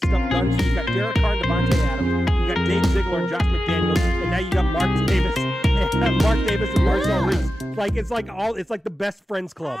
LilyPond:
<<
  \new Staff \with { instrumentName = "Clean electric guitar" } { \time 4/4 \key c \phrygian \tempo 4 = 107 f'8 aes'8 bes'8 c''8 bes'8 c''4. | aes'8 bes'4. aes'8 aes'8 f'8. r16 | g'8 aes'8 bes'8 c''8 bes'8. c''16 bes'8 c''8~ | c''2. r4 | }
  \new Staff \with { instrumentName = "Analog polysynth" } { \time 4/4 \key c \phrygian <c' des' bes'>4~ <c' des' bes'>16 r4 r16 <c' des' bes'>4 <c' f' aes'>8~ | <c' f' aes'>4 r4. <c' f' aes'>4 r8 | <c' ees' g'>4~ <c' ees' g'>16 r4 r16 <c' ees' f'>4 r8 | <c' ees' g'>4~ <c' ees' g'>16 r4 r16 <c' ees' g'>4 r8 | }
  \new Staff \with { instrumentName = "Tine electric piano" } { \clef bass \time 4/4 \key c \phrygian bes,,16 r16 bes,,16 bes,,16 bes,,16 r16 bes,16 r16 bes,,16 r16 bes,,16 bes,,16 bes,,16 r16 f,8~ | f,16 r16 f,16 f,16 f,16 r16 f16 r16 f,16 r16 f,16 f,16 f,16 r16 bes,,16 r16 | c,16 r16 c,16 c,16 c,16 r16 c16 r16 c,16 r16 c,16 c,16 c,16 r16 bes,,16 r16 | c,16 r16 c,16 c,16 c,16 r16 c16 r16 c,16 r16 c,16 c,16 c,16 r16 bes,,16 r16 | }
  \new DrumStaff \with { instrumentName = "Drums" } \drummode { \time 4/4 bd4 <bd sn>4 bd4 <bd sn>4 | bd4 <bd sn>4 bd4 <bd sn>4 | <hh bd>8 hh8 <hh bd sn>8 hh8 <hh bd>8 hh8 <hh bd sn>8 hh8 | <hh bd>8 hh8 <hh bd sn>8 hh8 <hh bd>8 hh8 <hc hh bd>8 <hc hh>16 hc16 | }
>>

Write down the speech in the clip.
stuff done. So you got Derek Carr and Davante Adams. You got Dave Ziegler and Josh McDaniels, and now you got Mark Davis, and Mark Davis and Marcel Yeah. Reece. Like it's like all it's like the best friends club.